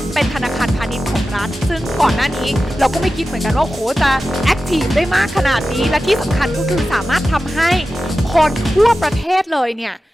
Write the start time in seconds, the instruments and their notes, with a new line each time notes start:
Already playing: wobble bass F1, analog synth pad C4 F4 A#4
0.12 closed hi-hat, shaker
0.21 kick, snare, closed hi-hat, ride, shaker
0.35 fm bass F1, snare, closed hi-hat, shaker
0.45 closed hi-hat, open hi-hat
0.59 wobble bass F1, shaker
0.68 fm bass F1, analog synth pad G#4, kick, closed hi-hat, ride, shaker
0.83 closed hi-hat, shaker
0.92 closed hi-hat, open hi-hat
1.06 wobble bass G#1, finger snap, closed hi-hat, shaker
1.15 kick, snare, closed hi-hat, ride, shaker
1.29 closed hi-hat, shaker
1.39 wobble bass F1, closed hi-hat, open hi-hat
1.52 snare, closed hi-hat, shaker
1.61 kick, closed hi-hat, ride, shaker
1.76 fm bass D#1, snare, closed hi-hat, shaker
1.85 open hi-hat
2.00 fm bass G#1, closed hi-hat, shaker
2.09 kick, snare, closed hi-hat, ride, shaker
2.23 fm bass F1, snare, shaker
2.32 closed hi-hat, open hi-hat
2.47 fm bass F1, shaker
2.56 kick, closed hi-hat, ride, shaker
2.70 wobble bass D#1, snare, closed hi-hat, shaker
2.79 closed hi-hat, open hi-hat
2.94 finger snap, closed hi-hat, shaker
3.02 wobble bass F1, kick, snare, closed hi-hat, ride, shaker
3.16 closed hi-hat, shaker
3.26 closed hi-hat, open hi-hat
3.40 closed hi-hat, shaker
3.50 wobble bass F1, kick, closed hi-hat, ride, shaker
3.64 snare, closed hi-hat, shaker
3.73 snare, closed hi-hat, open hi-hat
3.87 closed hi-hat, shaker
3.96 fm bass F1, kick, snare, closed hi-hat, ride, shaker
4.10 snare, closed hi-hat, shaker
4.20 fm bass F1, snare, closed hi-hat, open hi-hat
4.34 snare, closed hi-hat, shaker
4.43 fm bass F1, analog synth pad A#4, kick, closed hi-hat, ride, shaker
4.58 closed hi-hat, shaker
4.67 closed hi-hat, open hi-hat
4.80 wobble bass G#1, finger snap, closed hi-hat, shaker
4.90 kick, snare, closed hi-hat, ride, shaker
5.05 closed hi-hat, shaker
5.14 wobble bass F1, closed hi-hat, open hi-hat
5.28 snare, closed hi-hat, shaker
5.37 soft synth lead C5, kick, closed hi-hat, ride, shaker
5.51 fm bass D#1, snare, closed hi-hat, shaker
5.60 open hi-hat
5.75 fm bass G#1, soft synth lead A#4, closed hi-hat, shaker
5.84 kick, snare, closed hi-hat, ride, shaker
5.98 fm bass F1, snare, shaker
6.07 closed hi-hat, open hi-hat
6.21 fm bass F1, shaker
6.31 kick, closed hi-hat, ride, shaker
6.45 wobble bass D#1, soft synth lead A#4, snare, closed hi-hat, shaker
6.54 soft synth lead C5, closed hi-hat, open hi-hat
6.69 finger snap, closed hi-hat, shaker
6.77 wobble bass F1, soft synth lead G#4, kick, snare, closed hi-hat, ride, shaker
6.92 soft synth lead G#4, closed hi-hat, shaker
7.01 closed hi-hat, open hi-hat
7.16 closed hi-hat, shaker
7.25 wobble bass F1, kick, closed hi-hat, ride
7.39 snare, closed hi-hat, shaker
7.47 snare, closed hi-hat, open hi-hat
7.62 closed hi-hat, shaker
7.71 kick, snare, closed hi-hat, ride, shaker
7.85 fm bass F1, snare, closed hi-hat, shaker
7.95 closed hi-hat, open hi-hat
8.09 wobble bass F1, shaker
8.18 fm bass F1, analog synth pad G#4, kick, closed hi-hat, ride, shaker
8.33 closed hi-hat, shaker
8.42 closed hi-hat, open hi-hat
8.55 wobble bass G#1, finger snap, closed hi-hat, shaker
8.65 kick, snare, closed hi-hat, ride, shaker
8.79 closed hi-hat, shaker
8.88 wobble bass F1, closed hi-hat, open hi-hat
9.02 snare, closed hi-hat, shaker
9.12 kick, closed hi-hat, ride, shaker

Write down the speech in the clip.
เป็นธนาคารพาณิชย์ของรัฐ ซึ่งก่อนหน้านี้เราก็ไม่คิดเหมือนกันว่าโหจะ active ได้มากขนาดนี้ และที่สำคัญก็คือสามารถทำให้ คนทั่วประเทศเลยเนี่ย